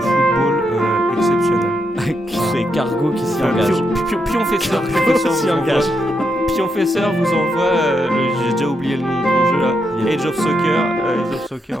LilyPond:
<<
  \new Staff \with { instrumentName = "Trumpet" } { \time 3/4 \key f \major \tempo 4 = 158 c''8. bes'8. a'16 a'16 f'8. g'16 | f'2 r4 | c''8. bes'8. a'4 g'8 | a'4 f'8 e'8 f'8. r16 |
g'8. c''8. bes'8 a'8 g'8 | a'8 g'8 c''4. r8 | d''8. c''8. bes'4 a'8 | c''8. bes'8. r4 g'8 |
c''8. bes'8. a'8 a'8 g'8 | f'2~ f'8 r8 | }
  \new Staff \with { instrumentName = "Trumpet" } { \time 3/4 \key f \major r2. | r2. | r2. | r2. |
r2. | r2. | r2. | r2. |
r2. | r4 f'4 c'4 | }
  \new Staff \with { instrumentName = "Nylon-string guitar" } { \time 3/4 \key f \major <f, c g a c' f'>4 <g a c' f'>4 <g a c' f'>8 <g a c' f'>8 | <f, c g a c' f'>4 <g a c' f'>4 <g a c' f'>4 | <f, c f a c' f'>4 <f a c' f'>8 <f a c' f'>8 <f a c' f'>4 | <f, c f a c' f'>4 <f a c' f'>4 <f a c' f'>8 <f a c' f'>8 |
<c g c' e' g'>4 <g c' e' g'>4 <g c' e' g'>4 | <c g c' e' g'>4 <g c' e' g'>8 <c' e' g'>8 <g c' e' g'>8 <c' e' g'>8 | <f, c f a c' g'>4 <f a c' g'>4 <f a c' g'>4 | <f, c f a c' g'>4 <f a c' g'>4 <f a c' g'>4 |
<f, c f a c' g'>4 <f a c' g'>4 <f a c' g'>8 <f a c' g'>8 | <f, c f a c' g'>4 <f a c' g'>8 <f a c' g'>8 <f a c' g'>8 <f a c' g'>8 | }
>>